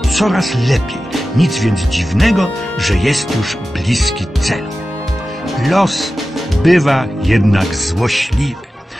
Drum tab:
HH |x-x-x-x-x-x-|x-x-x-x-x-x-|x-x-x-------|x-x-x-x-x-x-|
SD |------o-o---|------o-----|------oo-ooo|------o-----|
BD |o---o-----o-|o---o-----o-|o---o-------|o---o-----o-|